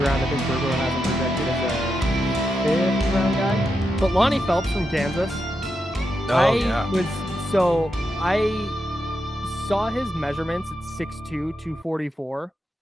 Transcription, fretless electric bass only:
X:1
M:6/8
L:1/8
Q:3/8=61
K:Ddor
V:1 name="Fretless electric bass" clef=bass
E,,, E,,, E,,, E,,, E,,, E,,, | C,, C,, C,, C,, C,, E,,, | D,,, G,,, D,,, D,,, D,,, ^F,,, | G,,, G,,, G,,, G,,, G,,, G,,, |
D,,,6- | D,,,6 |]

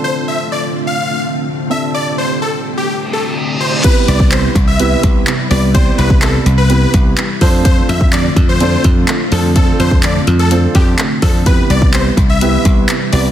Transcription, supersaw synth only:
X:1
M:4/4
L:1/16
Q:1/4=126
K:C
V:1 name="Supersaw synth"
c2 e2 d z2 f3 z4 e z | d2 c2 A z2 G2 z A z3 c z | B2 d2 c z2 e3 z4 d z | c2 B2 A z2 B3 z4 c z |
c2 e2 d z2 c3 z4 A z | A2 c2 d z2 A2 z G z3 A z | B2 d2 c z2 e3 z4 d z |]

